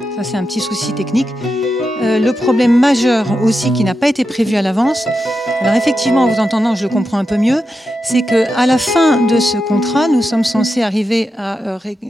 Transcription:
Already playing: G#3 B3
0.00 G#4
0.23 B2
0.59 C#5
0.81 D3
1.19 C#3
1.41 B2 F#4
1.63 B4
1.79 D#4 C#5
2.02 F#3
2.23 D5
2.41 F#4 A#4
2.64 F#3 B4
3.00 F#4
3.25 C#3
3.62 B2
3.85 A3
4.24 A4
4.45 C#4
4.84 E5
5.06 E3 E5
5.25 B4
5.46 C#4 E5
5.64 G#3 E5
5.86 B4
6.05 F#3 E5
6.26 E3 E5
6.66 B4
6.90 B3
7.28 E5
7.49 E3
7.86 E5
8.09 B3 B4
8.28 E5
8.48 B4 D5
8.69 E3 B4
8.87 G#4
9.11 B3
9.33 B3
9.70 B3
9.93 E3
10.31 E5
10.54 B3 B4

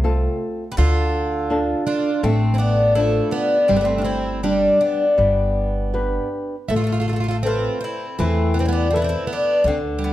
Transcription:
Already playing: C2 A3 C4
0.04 C4 F4 A4
0.72 G4 B4
0.77 D2 D3 F4 A4
1.50 D4 F4 A4
1.87 D4 F4
2.23 A1 A3 C4
2.54 C4 E4
2.58 B3 D4
2.95 F3 A3 D4 E4 A4
3.31 B3 D4
3.68 G1 G3 C4
3.76 B3 D4
3.81 A3 C4
3.98 D4 F4
4.04 C4 E4
4.43 G3 D4 G4 D5
4.81 B3 D4
5.18 G1 G3
5.94 D4 G4 B4
6.69 A1 A3 E4 A4
6.76 F4 A4
6.84 F4 A4
6.92 F4 A4
7.00 F4 A4
7.08 F4 A4
7.13 F4 A4
7.20 F4 A4
7.29 F4 A4
7.43 C4 F4 A4 B4 C5
7.81 C4 E4
8.19 E2 E3 A3 C4
8.54 B3
8.59 C4 D4
8.65 B3 E4
8.72 D4
8.91 C4 A4 B4 E5
8.96 B3 E4
9.02 C4 D4
9.09 E4
9.27 B3
9.33 D4
9.64 D2 D3 A3 C4
9.99 G3
10.04 B3

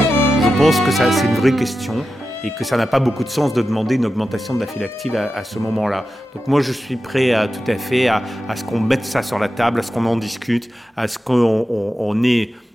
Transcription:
Already playing: C#2
0.00 E4 E5
0.11 D2 C4 D4 D5
0.42 F#4 F#5
0.52 G2 B3 F#4 F#5
0.94 E4 G4 G5
1.16 D4
1.37 C4
1.58 B3
1.79 G2 B4
2.20 D4 G4 E5
2.62 D4 G4 D5
3.03 G2 C5
3.45 D4 F#4
3.86 D4 F#4
4.26 G2 C5
4.68 D#4 G4 D#5
5.09 D#4 G4 D5
5.51 G2 C5
5.93 D4 F#4
6.37 D4 F#4
6.81 G2 B3 D4 G4

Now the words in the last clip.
Je pense que c'est une vraie question et que ça n'a pas beaucoup de sens de demander une augmentation de la file active à, ce moment-là. Donc moi, je suis prêt à, tout à fait à, ce qu'on mette ça sur la table, à ce qu'on en discute, à ce qu'on on, ait